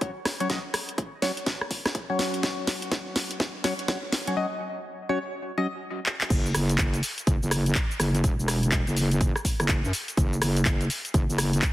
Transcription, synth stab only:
0.01 F#3 C#4 F#4 C#5
0.40 F#3 C#4 F#4 C#5
0.50 F#3 C#4 F#4 D#5
1.22 F#3 C#4 F#4 C#5
2.10 F#3 C#4 F#4 C#5
3.64 F#3 C#4 F#4 C#5
3.88 F#3 C#4 F#4 C#5
4.27 F#3 C#4 F#4 C#5
4.37 F#3 C#4 F#4 D#5
5.09 F#3 C#4 F#4 C#5
5.58 F#3 C#4 F#4 D#5

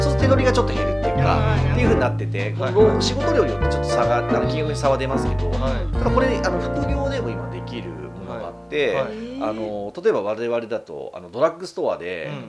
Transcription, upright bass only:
Already playing: C2
0.20 G2
0.33 G1
1.15 F1
1.97 A1
2.79 G1
3.61 D2
4.02 A#1
4.43 B1
5.25 F#1
6.07 A#1

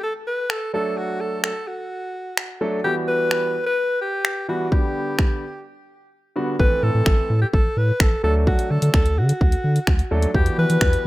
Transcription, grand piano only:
0.73 F#3 A3 D4 A4
2.61 F#3 A3 D4 A4
2.84 E3 G3 B3 F#4
4.48 E3 G3 B3 F#4
4.72 D3 G3 B3 G4
6.36 D3 G3 B3 F#4
6.59 E3 A3 C4 A4
8.23 F#3 A3 D4 A4
10.11 F#3 A3 D4 A4
10.34 E3 G3 B3 F#4

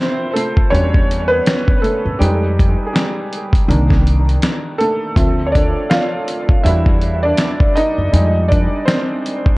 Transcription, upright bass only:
0.72 E2
2.05 F#2
2.21 F2
3.68 C2
5.17 D2
6.65 E2
7.98 F#2
8.13 F2

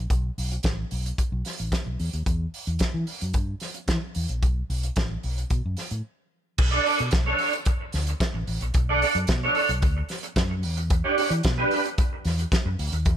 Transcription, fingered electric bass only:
0.10 B1
0.38 B1
0.64 A1
0.92 B1
1.32 B1
1.60 A1
1.86 B1
2.00 E2
2.14 D#2
2.26 E2
2.67 E2
2.94 E3
3.22 F#2
3.34 G2
3.88 E3
4.16 E2
4.29 A#1
4.43 B1
4.70 B1
4.97 A1
5.24 B1
5.51 B2
5.65 F#2
5.91 A2
6.59 B1
7.00 B2
7.13 B1
7.94 D2
8.34 A1
8.48 A1
8.61 A#1
8.75 B1
9.15 F#2
9.29 B2
9.69 B1
9.83 D2
10.36 F#2
10.64 E2
11.31 E3
11.45 B2
12.25 E2
12.66 F#2
12.79 D2
12.92 D#2
13.06 E2

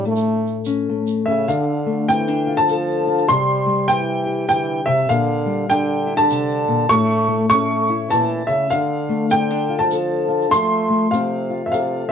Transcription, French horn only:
0.08 A3
1.26 C#3
1.49 D3
2.09 E3
2.57 F3
3.28 G3
3.89 E3
4.49 E3
4.85 C3
5.08 D3
5.69 D3
6.17 D3
6.89 A3
7.49 A3
8.09 E3
8.47 C#3
8.70 D3
9.30 D3
9.79 F3
10.50 A3
11.10 C3
11.66 C3
11.71 C3

